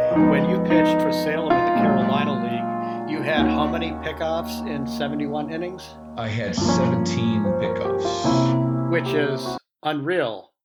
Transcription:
0.00 0.12 B2 soft
0.00 0.14 F#3 soft
0.00 0.14 B3 soft
0.00 0.16 C#4 soft
0.00 0.14 D#4 soft
0.00 0.17 F4 soft
0.00 0.17 F#4 medium
0.00 0.16 A#4 soft
0.00 0.17 B4 medium
0.00 0.17 C#5 soft
0.00 0.23 D#5 medium
0.00 0.16 F5 soft
0.11 1.75 F2 soft
0.11 1.77 D#3 soft
0.16 1.75 G#3 soft
0.16 0.28 D#4 medium
0.22 1.80 B3 medium
0.70 1.47 D#4 medium
1.50 3.08 F4 loud
1.75 3.38 A#2 medium
1.75 3.38 G#3 soft
1.75 3.39 D4 soft
1.80 3.40 F#3 medium
3.36 6.61 D#2 soft
3.36 6.62 D#3 soft
3.36 6.63 C#4 soft
3.41 6.63 F#4 medium
6.57 8.22 G2 medium
6.57 8.24 F3 soft
6.65 8.23 A#3 medium
6.65 8.23 C#4 medium
7.44 7.82 C5 soft
7.64 7.99 A#4 soft
7.85 8.09 G4 soft
8.05 8.33 F4 soft
8.24 9.58 C3 soft
8.24 9.58 A#3 soft
8.24 9.58 C#4 soft
8.24 9.58 E4 medium
9.06 9.58 G4 soft
9.46 9.58 F#4 soft

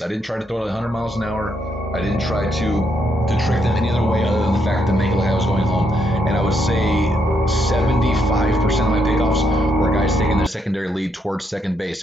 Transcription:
0.10 10.46 G#1 medium
0.10 10.46 D#2 medium
0.10 10.46 C#5 medium
2.03 3.18 B2 soft
2.99 8.70 A#2 medium
3.46 9.17 G3 medium
7.27 8.18 G4 medium
8.23 10.46 D#4 medium

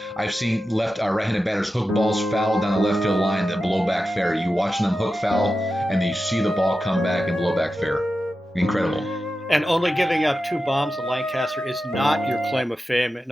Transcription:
0.00 1.81 G#2 soft
0.00 1.82 G#3 soft
0.00 1.82 D#4 soft
0.00 1.83 G#4 soft
0.00 1.37 C5 soft
1.88 2.73 G#2 soft
1.88 2.73 G#3 soft
1.88 2.73 D#4 soft
1.88 2.73 G#4 soft
1.88 2.76 C5 medium
2.74 5.27 G#2 medium
2.74 5.27 G#3 soft
2.74 5.27 D#4 soft
2.74 5.27 G#4 soft
2.74 3.62 D#5 medium
3.61 4.70 F5 medium
4.68 4.89 G5 medium
4.89 5.13 D#5 medium
5.11 5.32 F5 medium
5.31 6.92 G2 soft
5.31 6.92 A#3 soft
5.31 6.92 C#4 soft
5.31 6.92 C#5 soft
5.31 5.73 E5 medium
5.71 5.92 G5 medium
5.92 6.14 E5 medium
6.12 6.95 D#5 medium
6.94 8.58 G2 soft
6.94 8.57 A#3 soft
6.94 8.57 C#4 soft
6.94 7.76 C#5 medium
6.94 8.57 C#5 soft
7.76 8.31 A#4 medium
8.61 11.89 G#2 soft
8.61 11.89 C4 soft
8.61 11.89 D#4 soft
8.61 9.87 C5 medium
8.61 11.89 C5 soft
9.85 10.27 G5 medium
10.25 10.70 F5 medium
10.68 11.94 D#5 medium
11.93 12.62 G#2 soft
11.93 12.62 C#4 soft
11.93 12.62 F4 soft
11.93 12.62 A#4 soft
11.93 12.62 F5 medium

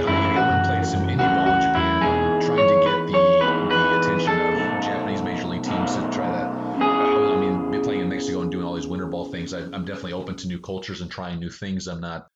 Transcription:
0.05 0.29 F#1 loud
0.05 1.17 F#2 medium
0.05 1.19 E3 medium
0.05 0.36 E4 medium
0.09 1.19 A3 medium
0.09 1.20 C#4 medium
0.36 1.18 F#4 loud
0.48 0.82 F#1 loud
0.91 1.19 F#1 medium
1.18 1.42 C#2 loud
1.18 1.46 F#2 medium
1.18 1.47 E3 medium
1.18 1.48 A3 medium
1.18 1.46 C#4 medium
1.18 1.45 F#4 medium
1.46 1.69 C#2 loud
1.46 2.07 E3 soft
1.46 2.04 A3 soft
1.46 2.03 C#4 medium
1.46 1.75 F#4 loud
1.75 1.97 E2 loud
1.75 2.04 E4 loud
2.01 2.26 E1 loud
2.01 3.44 D#4 medium
2.01 2.54 G#4 loud
2.01 3.43 G#4 medium
2.06 3.41 E3 medium
2.06 3.43 B3 medium
2.58 2.86 C#5 loud
2.86 2.94 B4 loud
3.14 3.41 C#5 loud
3.41 4.27 E3 medium
3.41 4.29 B3 medium
3.41 4.27 D#4 loud
3.41 4.24 G#4 medium
3.41 3.49 B4 loud
3.71 4.27 B4 loud
4.25 4.55 D#4 soft
4.25 4.54 G#4 medium
4.25 6.47 A4 medium
4.29 4.56 B3 soft
4.53 5.65 B2 medium
4.53 5.67 F#3 medium
4.57 5.68 A3 medium
4.57 5.68 D#4 medium
5.66 6.74 B2 loud
5.66 6.80 F#3 loud
5.66 6.80 A3 loud
5.71 6.81 D#4 loud
6.75 10.51 C#3 medium
6.81 10.54 B3 medium
6.81 10.50 G#4 medium
6.85 10.57 E4 medium
6.90 10.59 G#4 medium

